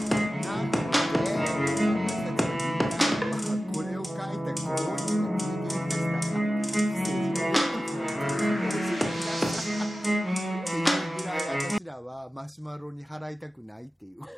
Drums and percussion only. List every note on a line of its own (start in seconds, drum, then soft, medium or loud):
0.02 closed hi-hat soft
0.06 closed hi-hat medium
0.11 kick loud
0.11 closed hi-hat medium
0.17 closed hi-hat medium
0.43 closed hi-hat medium
0.74 kick loud
0.74 closed hi-hat medium
0.94 snare loud
0.94 clap medium
1.15 kick loud
1.26 closed hi-hat medium
1.46 closed hi-hat medium
1.67 closed hi-hat medium
1.77 closed hi-hat medium
2.09 closed hi-hat medium
2.39 kick loud
2.39 closed hi-hat medium
2.60 closed hi-hat medium
2.80 kick loud
2.91 closed hi-hat medium
3.01 snare loud
3.01 clap loud
3.12 kick medium
3.22 cross-stick loud
3.33 closed hi-hat soft
3.39 closed hi-hat medium
3.42 closed hi-hat medium
3.46 closed hi-hat medium
3.74 closed hi-hat medium
4.04 closed hi-hat medium
4.57 closed hi-hat medium
4.77 closed hi-hat medium
4.98 closed hi-hat medium
5.08 closed hi-hat medium
5.40 closed hi-hat medium
5.70 closed hi-hat medium
5.91 closed hi-hat medium
6.22 closed hi-hat medium
6.64 closed hi-hat soft
6.69 closed hi-hat medium
6.73 closed hi-hat medium
6.79 closed hi-hat medium
7.05 closed hi-hat medium
7.36 closed hi-hat medium
7.56 snare loud
7.56 clap medium
7.88 closed hi-hat medium
8.08 closed hi-hat medium
8.29 closed hi-hat medium
8.39 closed hi-hat medium
8.71 closed hi-hat medium
9.01 kick medium
9.01 closed hi-hat medium
9.22 closed hi-hat medium
9.42 kick loud
9.53 closed hi-hat medium
10.05 closed hi-hat medium
10.36 closed hi-hat medium
10.67 closed hi-hat medium
10.87 snare loud
10.87 clap medium
11.19 closed hi-hat medium
11.39 closed hi-hat medium
11.60 closed hi-hat medium
11.70 closed hi-hat medium